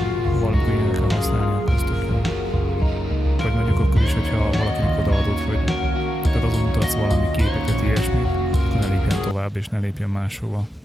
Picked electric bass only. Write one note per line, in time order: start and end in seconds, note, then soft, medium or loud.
0.00 0.21 F#1 loud
0.25 0.52 F#1 medium
0.53 1.35 F#1 medium
1.68 2.49 F#1 loud
2.53 3.08 F#1 medium
3.11 3.65 C#2 medium
3.68 3.95 C#2 medium
3.97 4.78 D#2 medium
4.82 5.09 D#2 loud
5.11 5.92 D#2 medium
6.25 7.07 D#2 loud
7.11 7.65 D#2 medium
7.68 8.22 A#1 medium
8.25 8.52 F1 medium
8.54 9.31 F#1 medium